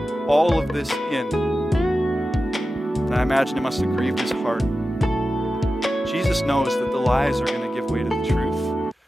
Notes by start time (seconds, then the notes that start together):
Already playing: A3 B3 C#4 E4 F#4 G4 G#4 B4
0.08 closed hi-hat
0.29 muted fingered electric bass stroke
0.49 C#2 C#5, kick
0.70 cross-stick
0.90 B4, clap, closed hi-hat
1.31 D#2 A3 C#4 E4 F#4 G#4, closed hi-hat
1.72 E2 E3 A3 B3 D4 F#4 A4, kick, closed hi-hat
2.34 G#3 B3 D4 E4, kick
2.40 A3
2.54 clap, closed hi-hat
2.76 muted fingered electric bass stroke
2.95 D2, closed hi-hat
3.16 kick
3.37 closed hi-hat
3.58 muted fingered electric bass stroke
3.78 F#2 G#3 B3 D4 F#4
3.84 A3
3.98 cross-stick
4.18 clap, closed hi-hat
4.59 A1 A3 B3 D4 E4, kick, closed hi-hat
5.01 B1 A3 B3 C#4 E4 F#4 A4, kick, closed hi-hat
5.62 A3 C#4 E4 A4, kick
5.83 C#5, clap, closed hi-hat
6.04 muted fingered electric bass stroke
6.24 A1 C#5, kick, closed hi-hat
6.65 B4, closed hi-hat
6.86 muted fingered electric bass stroke
7.06 C#2, kick
7.27 cross-stick
7.48 clap, closed hi-hat
7.88 D#2 A3 C#4 E4 F#4, closed hi-hat
8.11 A4
8.29 E2 E3 A3 B3 D4 F#4, kick, closed hi-hat